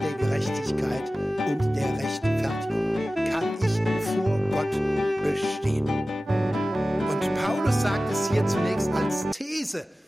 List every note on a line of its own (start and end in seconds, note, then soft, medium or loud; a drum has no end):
0.00 0.12 G3 medium
0.00 0.12 B3 soft
0.00 0.12 D4 soft
0.00 0.18 G4 medium
0.00 0.12 G4 medium
0.00 darbuka tek medium
0.12 darbuka tek soft
0.18 0.48 G1 medium
0.18 0.47 G4 medium
0.18 darbuka dum medium
0.35 darbuka tek soft
0.45 0.58 G3 medium
0.45 0.58 B3 soft
0.45 0.58 D4 medium
0.45 0.59 G4 medium
0.45 0.68 A4 medium
0.45 darbuka tek medium
0.66 0.94 D2 loud
0.66 0.99 G4 medium
0.66 darbuka tek medium
0.91 1.04 G3 soft
0.91 1.04 B3 soft
0.91 1.04 D4 soft
0.91 1.05 G4 soft
0.91 darbuka tek medium
1.00 1.17 F#4 medium
1.13 1.28 G1 medium
1.13 1.47 G4 medium
1.13 darbuka tek medium
1.27 darbuka tek soft
1.38 1.50 G3 medium
1.38 1.50 B3 medium
1.38 1.51 D4 medium
1.38 1.51 G4 medium
1.38 darbuka tek medium
1.45 1.58 F#4 medium
1.50 darbuka tek soft
1.59 1.97 D2 medium
1.59 1.95 F#4 medium
1.59 darbuka dum medium
1.80 1.93 G3 medium
1.80 1.94 B3 soft
1.80 1.94 D4 soft
1.80 1.94 G4 medium
1.84 darbuka tek medium
2.02 2.14 G3 medium
2.02 2.15 B3 medium
2.02 2.15 D4 soft
2.02 2.15 G4 medium
2.02 darbuka tek medium
2.15 darbuka tek soft
2.23 2.51 D2 medium
2.23 2.51 E4 medium
2.23 darbuka dum medium
2.48 2.60 F#3 medium
2.48 2.60 A3 medium
2.48 2.61 D4 soft
2.48 2.71 F#4 medium
2.48 2.61 F#4 medium
2.48 darbuka tek medium
2.61 darbuka tek soft
2.69 2.97 A1 loud
2.69 2.99 G4 medium
2.69 darbuka tek medium
2.94 3.07 F#3 soft
2.94 3.07 A3 soft
2.94 3.07 D4 soft
2.94 3.08 F#4 medium
2.94 3.09 A4 medium
2.94 darbuka tek medium
3.07 3.15 F#4 medium
3.16 3.31 D2 medium
3.16 3.39 E4 loud
3.16 darbuka tek medium
3.30 darbuka tek soft
3.41 3.53 F#3 medium
3.41 3.53 A3 medium
3.41 3.54 D4 medium
3.41 3.51 F#4 medium
3.41 3.54 F#4 medium
3.41 darbuka tek medium
3.53 darbuka tek soft
3.61 4.00 A1 medium
3.61 3.69 A4 loud
3.61 darbuka dum loud
3.67 3.77 G4 medium
3.75 3.85 A4 loud
3.85 3.97 F#3 medium
3.85 3.97 A3 medium
3.85 3.97 D4 medium
3.85 3.98 F#4 medium
3.85 4.07 A4 loud
3.85 darbuka tek medium
4.06 4.17 F#3 medium
4.06 4.17 A3 soft
4.06 4.18 D4 soft
4.06 4.27 F#4 medium
4.06 4.18 F#4 medium
4.06 darbuka tek medium
4.17 darbuka tek soft
4.25 4.54 G1 medium
4.25 6.07 G4 medium
4.25 darbuka dum medium
4.40 darbuka tek soft
4.51 4.63 G3 medium
4.51 4.63 B3 soft
4.51 4.64 D4 medium
4.51 4.64 G4 medium
4.51 darbuka tek medium
4.72 5.00 D2 medium
4.72 darbuka tek medium
4.96 5.09 G3 medium
4.96 5.09 B3 soft
4.96 5.09 D4 soft
4.96 5.09 G4 medium
5.10 darbuka tek soft
5.18 5.33 G1 medium
5.18 darbuka tek medium
5.30 darbuka tek soft
5.42 5.55 G3 medium
5.42 5.55 B3 medium
5.42 5.55 D4 medium
5.42 5.55 G4 medium
5.42 darbuka tek medium
5.54 darbuka tek soft
5.64 6.02 D2 loud
5.64 darbuka dum medium
5.76 darbuka tek soft
5.86 5.98 G3 medium
5.86 5.99 B3 medium
5.86 5.99 D4 medium
5.86 5.99 G4 medium
5.86 darbuka tek medium
5.99 darbuka tek soft
6.07 6.19 G3 soft
6.07 6.19 B3 medium
6.07 6.19 D4 medium
6.07 6.20 G4 medium
6.07 darbuka tek medium
6.20 darbuka tek soft
6.26 6.55 G1 medium
6.26 6.54 F#3 loud
6.26 6.50 D4 medium
6.26 darbuka dum medium
6.42 darbuka tek soft
6.52 6.65 D3 medium
6.52 6.74 G3 medium
6.52 6.65 G3 medium
6.52 6.65 B3 medium
6.52 6.66 D4 medium
6.52 6.73 E4 medium
6.52 darbuka tek medium
6.64 darbuka tek soft
6.72 7.02 D2 medium
6.72 7.00 F#3 medium
6.72 6.98 D4 medium
6.72 darbuka tek medium
6.98 7.11 D3 soft
6.98 7.19 G3 medium
6.98 7.11 G3 medium
6.98 7.11 B3 soft
6.98 7.12 D4 medium
6.98 7.20 E4 medium
6.98 darbuka tek medium
7.20 7.35 G1 medium
7.20 7.55 F#3 loud
7.20 7.51 D4 medium
7.20 darbuka tek medium
7.33 darbuka tek soft
7.45 7.57 D3 medium
7.45 7.57 G3 medium
7.45 7.58 B3 medium
7.45 7.58 D4 medium
7.45 darbuka tek medium
7.53 7.66 G3 medium
7.53 7.67 E4 medium
7.53 darbuka tek soft
7.65 8.04 D2 medium
7.65 7.90 B3 medium
7.65 7.88 G4 medium
7.65 darbuka dum loud
7.88 8.00 D3 medium
7.88 8.00 G3 medium
7.88 8.11 A3 medium
7.88 8.00 B3 medium
7.88 8.01 D4 medium
7.88 8.10 F#4 medium
7.88 darbuka tek medium
8.09 8.20 D3 soft
8.09 8.20 G3 medium
8.09 8.28 G3 loud
8.09 8.21 B3 medium
8.09 8.21 D4 soft
8.09 8.30 E4 medium
8.09 darbuka tek medium
8.29 8.57 G1 medium
8.29 8.37 G3 medium
8.29 8.34 D4 medium
8.29 darbuka dum medium
8.35 8.44 F#3 medium
8.35 8.42 D4 medium
8.42 8.59 G3 loud
8.42 8.54 E4 medium
8.46 darbuka tek soft
8.54 8.66 D3 medium
8.54 8.66 G3 soft
8.54 8.78 A3 medium
8.54 8.66 B3 medium
8.54 8.66 D4 medium
8.54 8.75 F#4 medium
8.54 darbuka tek medium
8.68 darbuka tek soft
8.74 9.03 D2 loud
8.74 8.86 G3 medium
8.74 8.82 D4 medium
8.74 darbuka tek medium
8.84 8.94 F#3 medium
8.84 8.92 D4 medium
8.92 9.11 G3 medium
8.92 9.07 E4 medium
9.01 9.12 D3 medium
9.01 9.12 G3 soft
9.01 9.13 B3 soft
9.01 9.13 D4 medium
9.01 darbuka tek medium
9.09 9.22 F#3 medium
9.09 9.21 D4 medium
9.22 9.32 G1 medium
9.22 9.32 G3 medium
9.22 9.32 D4 medium
9.22 darbuka tek medium